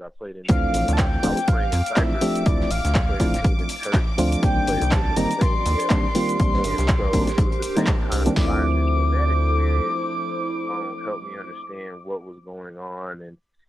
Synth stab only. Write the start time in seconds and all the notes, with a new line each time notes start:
0.49 E3 F3 A3 C4 D4
1.23 F3 A3 C4 D4 F4
1.96 F3 A3 C4 D4 E4
2.21 F3 A3 C4 D4 G4
2.46 F3 A3 C4 D4 E4
3.19 F3 A3 C4 D4 E4
4.18 F3 A3 C4 D4 F4
4.42 D#3 G3 A#3 C4 D4
5.16 D#3 G3 A#3 C4 D#4
5.90 D#3 G3 A#3 C4 D4
6.15 D#3 G3 A#3 C4 F4
6.39 D#3 G3 A#3 C4 D4
7.13 D#3 G3 A#3 C4 D4
7.76 D#3 G3 A#3 C4 D#4
8.25 D#3 G3 A#3 C4 D4
8.35 F3 A3 C4 D4 E4